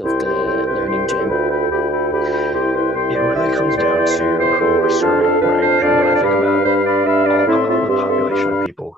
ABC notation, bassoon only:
X:1
M:3/4
L:1/8
Q:1/4=145
K:C
V:1 name="Bassoon" clef=bass
C,,2 C,,2 C,,2 | D,,2 D,,2 D,,2 | C,,2 C,,2 C,,2 | E,,2 E,,2 E,,2 |
F,,2 F,,2 F,,2 | G,,2 G,,2 G,,2 | A,,2 G,,2 G,,2 |]